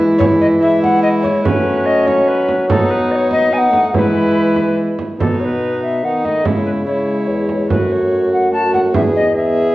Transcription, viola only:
0.00 0.58 E4 medium
0.62 1.48 E4 medium
1.46 2.69 C#4 medium
2.70 3.51 D#4 medium
3.52 3.96 D#4 medium
3.94 5.00 E4 medium
5.20 6.00 D#4 medium
6.05 6.48 D#4 medium
6.46 6.87 E4 medium
6.88 7.69 E4 medium
7.71 8.52 F#4 medium
8.54 8.96 F#4 medium
8.94 9.34 G#4 medium
9.35 9.74 G#4 medium

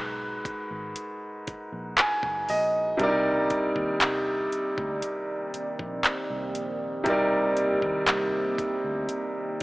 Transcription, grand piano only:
0.00 2.43 G#2 medium
0.00 2.44 G#3 medium
0.00 2.45 F#4 medium
0.00 2.45 A#4 medium
0.00 2.46 B4 medium
1.99 2.45 G#5 medium
2.50 2.96 D#5 medium
2.97 7.01 C3 medium
2.97 7.02 G3 medium
2.97 3.06 D4 medium
3.02 7.03 A#4 medium
3.02 7.04 D5 medium
3.07 7.05 D#4 medium
7.04 9.62 C3 medium
7.04 9.62 G3 medium
7.04 9.62 D#4 medium
7.08 9.62 A#4 medium
7.08 9.62 D5 medium

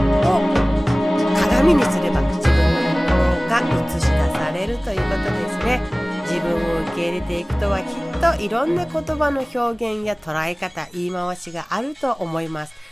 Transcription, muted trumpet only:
2.44 2.93 G#4 loud
2.95 3.66 B4 medium
4.02 4.20 G#4 medium
4.97 5.45 F#4 loud
5.48 5.89 G#4 medium
5.92 6.20 A#4 medium
6.23 6.41 B4 medium
6.43 6.54 A#4 medium
6.55 7.03 G#4 medium

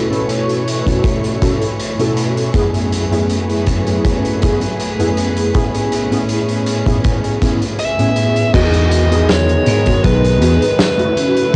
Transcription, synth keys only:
0.10 0.81 B2 medium
0.10 0.81 C#4 medium
0.10 0.81 E4 medium
0.10 0.82 F#4 medium
0.10 0.82 A4 medium
0.86 1.37 B2 medium
0.86 1.37 C#4 medium
0.86 1.37 E4 medium
0.86 1.38 F#4 medium
0.86 1.38 A4 medium
1.41 1.64 B2 medium
1.41 1.64 C#4 medium
1.41 1.64 E4 medium
1.41 1.64 F#4 medium
1.41 1.64 A4 medium
1.98 2.50 B2 medium
1.98 2.50 C#4 medium
1.98 2.50 E4 medium
1.98 2.50 F#4 medium
1.98 2.50 A4 medium
2.54 3.07 F#2 medium
2.54 3.07 A3 medium
2.54 3.07 B3 medium
2.54 3.07 C#4 medium
2.54 3.07 E4 medium
2.54 3.07 G#4 medium
3.11 3.81 F#2 medium
3.11 3.81 A3 medium
3.11 3.82 B3 medium
3.11 3.82 C#4 medium
3.11 3.82 E4 medium
3.11 3.82 G#4 medium
3.86 4.37 F#2 medium
3.86 4.37 A3 medium
3.86 4.37 B3 medium
3.86 4.38 C#4 medium
3.86 4.38 E4 medium
3.86 4.38 G#4 medium
4.41 4.63 F#2 medium
4.41 4.64 A3 medium
4.41 4.64 B3 medium
4.41 4.64 C#4 medium
4.41 4.64 E4 medium
4.41 4.64 G#4 medium
4.99 5.50 F#2 medium
4.99 5.50 A3 medium
4.99 5.50 B3 medium
4.99 5.50 C#4 medium
4.99 5.50 E4 medium
4.99 5.50 G#4 loud
5.53 6.06 A2 medium
5.53 6.07 B3 medium
5.53 6.07 C#4 medium
5.53 6.07 E4 medium
5.53 6.07 G#4 medium
6.11 6.81 A2 medium
6.11 6.82 B3 medium
6.11 6.82 C#4 medium
6.11 6.82 E4 medium
6.11 6.82 G#4 medium
6.86 7.37 A2 medium
6.86 7.37 B3 medium
6.86 7.37 C#4 medium
6.86 7.38 E4 medium
6.86 7.38 G#4 medium
7.41 7.64 A2 medium
7.41 7.64 B3 medium
7.41 7.64 C#4 medium
7.41 7.64 E4 medium
7.41 7.64 G#4 medium
7.98 8.50 A2 medium
7.98 8.50 B3 medium
7.98 8.50 C#4 medium
7.98 8.50 E4 medium
7.98 8.50 G#4 loud
8.53 9.06 B3 medium
8.53 9.06 D#4 medium
8.53 9.07 F#4 medium
8.53 9.07 G#4 loud
9.10 9.81 B3 medium
9.10 9.81 D#4 medium
9.10 9.82 F#4 medium
9.10 9.82 G#4 medium
9.85 10.37 B3 medium
9.85 10.37 D#4 medium
9.85 10.37 F#4 medium
9.85 10.38 G#4 medium
10.41 10.64 B3 medium
10.41 10.64 D#4 medium
10.41 10.64 F#4 medium
10.41 10.64 G#4 medium
10.97 11.49 A3 medium
10.97 11.49 C#4 medium
10.97 11.50 E4 medium
10.97 11.50 F#4 loud

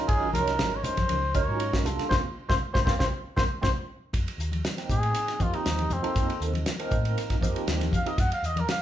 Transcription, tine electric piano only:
0.00 0.28 F#3 medium
0.00 0.28 C#4 medium
0.00 0.28 D#4 medium
0.00 0.28 F4 medium
0.00 0.28 A#4 medium
0.34 1.23 F#3 medium
0.34 1.23 C#4 medium
0.34 1.23 D#4 medium
0.34 1.23 F4 medium
0.34 1.24 A#4 medium
1.34 1.85 F#3 medium
1.34 1.85 C#4 medium
1.34 1.85 D#4 medium
1.34 1.84 F4 medium
1.34 1.86 A#4 medium
1.84 2.10 G3 medium
1.84 2.10 A#3 medium
1.84 2.11 D4 medium
1.84 2.10 F4 medium
1.84 2.11 A4 medium
2.11 2.19 A#3 medium
2.11 2.19 C4 medium
2.11 2.20 F4 medium
2.49 2.57 A#3 medium
2.49 2.57 C4 medium
2.49 2.57 F4 medium
2.74 2.82 A#3 medium
2.74 2.82 C4 medium
2.74 2.82 F4 medium
2.85 2.94 A#3 loud
2.85 2.94 C4 loud
2.85 2.94 F4 loud
2.99 3.07 A#3 medium
2.99 3.07 C4 medium
2.99 3.07 F4 medium
3.36 3.45 A#3 medium
3.36 3.45 C4 medium
3.36 3.45 F4 medium
3.62 3.70 A#3 medium
3.62 3.70 C4 medium
3.62 3.71 F4 medium
4.77 5.32 F3 medium
4.77 5.32 A#3 medium
4.77 5.32 C4 medium
4.77 5.33 D#4 medium
4.77 5.33 G5 medium
5.40 5.95 F3 medium
5.40 5.96 A#3 medium
5.40 5.96 C4 medium
5.40 5.96 D#4 medium
5.40 5.96 G4 medium
6.02 6.69 F3 medium
6.02 6.69 A#3 medium
6.02 6.69 C4 medium
6.02 6.70 D#4 medium
6.02 6.70 A4 medium
6.79 7.35 F3 medium
6.79 7.35 A#3 medium
6.79 7.35 C4 medium
6.79 7.35 D#4 medium
6.79 7.35 A#4 loud
7.42 7.98 F3 medium
7.42 7.98 A#3 medium
7.42 7.98 C4 medium
7.42 7.98 D#4 medium
7.42 7.98 G4 medium
8.05 8.18 F3 medium
8.05 8.18 A#3 medium
8.05 8.18 C4 medium
8.05 8.18 D#4 medium
8.05 8.18 G4 medium

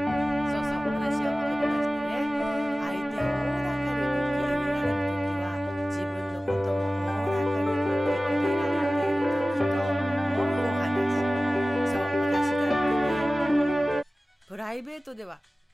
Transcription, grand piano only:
0.07 0.82 D2 medium
0.07 1.20 F#5 medium
0.85 1.59 A3 soft
0.85 1.59 D4 soft
0.85 1.59 D5 soft
1.24 1.60 E5 medium
1.62 2.36 A3 soft
1.62 2.36 D4 soft
1.62 2.35 D5 medium
2.40 3.15 A3 soft
2.40 3.15 D4 soft
2.40 3.15 D5 soft
2.40 3.14 E5 medium
3.18 3.98 C2 soft
3.18 4.36 D#5 medium
3.99 4.78 C4 soft
3.99 4.79 G4 soft
3.99 4.79 C5 soft
4.42 4.80 D5 medium
4.83 5.64 G2 soft
4.83 5.62 B4 medium
5.66 6.44 D4 soft
5.66 6.44 G4 soft
5.66 6.44 D5 soft
6.48 7.25 G2 soft
6.48 7.63 B4 medium
7.28 8.02 D4 soft
7.28 8.02 G4 soft
7.28 8.02 D5 soft
7.66 7.85 A4 medium
7.88 8.06 C5 medium
8.05 8.80 D4 soft
8.05 8.80 G4 soft
8.05 9.18 B4 medium
8.05 8.80 D5 soft
8.83 9.56 D4 soft
8.83 9.56 G4 soft
8.83 9.56 D5 soft
9.24 9.59 C5 medium
9.60 10.36 G2 medium
9.60 10.34 D5 medium
10.37 11.13 D4 soft
10.37 11.13 G4 soft
10.37 11.13 D5 soft
10.37 11.13 E5 medium
11.16 11.90 D4 soft
11.16 11.90 G4 soft
11.16 11.91 D5 soft
11.94 12.67 D4 soft
11.94 12.67 G4 soft
11.94 12.67 D5 medium
12.34 12.69 A5 medium
12.70 13.46 D2 medium
12.70 13.48 D5 loud
13.49 14.03 D4 soft
13.49 14.03 F#4 soft
13.49 14.03 D5 medium
13.89 14.03 C5 medium

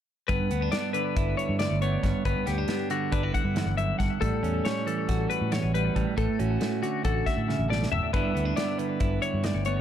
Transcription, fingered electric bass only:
0.30 0.38 G1 medium
0.40 0.48 G2 medium
0.51 0.67 D2 medium
1.17 1.33 G1 medium
1.49 1.66 G2 medium
1.71 1.96 G1 medium
2.04 2.12 G1 medium
2.26 2.34 G1 medium
2.35 2.44 G2 medium
2.47 2.64 D2 medium
3.13 3.29 G1 medium
3.44 3.61 G2 medium
3.66 3.91 G1 loud
4.00 4.08 G1 medium
4.21 4.30 A1 medium
4.32 4.40 A2 medium
4.43 4.60 E2 medium
5.09 5.25 A1 medium
5.41 5.58 A2 medium
5.63 5.88 A1 medium
5.96 6.04 A1 medium
6.18 6.26 A1 medium
6.29 6.37 A2 medium
6.40 6.56 A1 medium
7.05 7.21 A1 medium
7.37 7.54 A2 medium
7.59 7.84 A1 medium
7.91 8.00 F#1 medium
8.14 8.22 G1 medium
8.24 8.32 G2 medium
8.35 8.52 D2 medium
9.01 9.17 G1 medium
9.34 9.50 G2 medium
9.54 9.80 G1 loud

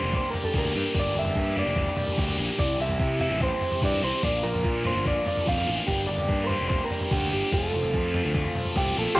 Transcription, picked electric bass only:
0.03 0.21 F1 medium
0.54 0.72 D2 medium
0.75 0.84 G2 medium
0.95 1.13 G1 medium
1.16 1.33 G1 medium
1.36 1.62 G2 medium
1.66 1.84 F1 medium
2.18 2.36 D2 medium
2.39 2.48 A#1 medium
2.59 2.77 C2 medium
2.79 2.97 C2 medium
3.00 3.27 C3 medium
3.31 3.49 A1 medium
3.82 4.00 G2 medium
4.02 4.12 C2 medium
4.23 4.41 A#1 medium
4.44 4.62 A#1 medium
4.64 4.91 A#2 medium
4.95 5.13 G1 medium
5.47 5.65 F2 medium
5.68 5.77 A1 medium
5.88 6.06 G1 medium
6.09 6.27 G1 medium
6.29 6.55 G2 medium
6.61 6.78 F1 medium
7.12 7.29 D2 medium
7.33 7.41 G1 medium
7.52 7.70 F1 medium
7.74 7.91 F1 medium
7.94 8.20 F2 medium
8.25 8.42 D2 medium
8.76 8.93 C2 medium
8.97 9.06 A#1 medium

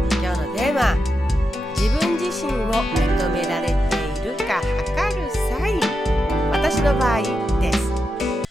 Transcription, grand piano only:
0.00 2.90 A2 medium
0.00 2.92 G3 medium
0.00 2.93 C#4 medium
0.00 2.95 B4 medium
2.92 6.23 E3 medium
2.92 6.25 B3 medium
2.98 6.26 D4 medium
2.98 3.05 F#4 medium
3.08 6.31 G4 medium
6.27 6.76 E3 soft
6.27 6.77 B3 soft
6.27 6.78 D4 soft
6.32 6.78 G4 medium
6.73 8.45 A2 medium
6.73 8.45 G3 medium
6.79 8.45 C#4 medium
6.79 8.45 B4 medium

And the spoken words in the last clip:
今日のテーマ自分自身を認められているか測るサイン。私の場合です。